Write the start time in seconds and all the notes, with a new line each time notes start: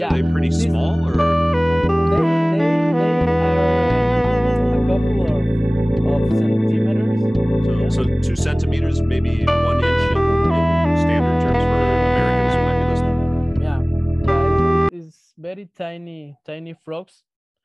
0.10 E2 E3 G#3 D4 F#5
1.14 E2
1.19 D5
1.53 B4
1.83 E2
1.89 G4
2.17 E3
2.23 E4
2.59 D4
2.93 B3
3.21 E2
3.27 B3
3.90 A#1
4.24 A1 G3 B3 C#4 A4
5.28 A1
5.97 A1
6.31 A2
7.35 A1
8.04 F1
8.37 E1 G3 D#4 F4 A4
8.72 E3 G#3 D4 E4
9.41 E1
9.48 D5
9.82 B4
10.10 E1
10.16 G4
10.44 E2
10.50 E4
10.85 D4
11.20 B3
11.48 E1
11.54 B3
12.18 B1
12.51 E1 E3 G#3 D4 E4
13.55 E1
14.24 E1 G4
14.58 E2